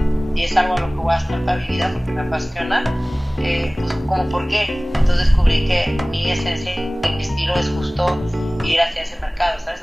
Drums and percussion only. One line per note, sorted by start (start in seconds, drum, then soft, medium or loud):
0.77 cajon slap loud
1.82 cajon slap loud
2.86 cajon slap loud
3.90 cajon slap loud
4.95 cajon slap loud
5.99 cajon slap loud
6.39 cajon slap medium
7.04 cajon slap loud
7.56 cajon bass loud
7.69 cajon slap soft
7.82 cajon slap soft
7.95 cajon slap soft
8.07 cajon bass loud
8.07 cajon slap loud
8.22 cajon slap soft
8.48 cajon slap soft
8.60 cajon bass loud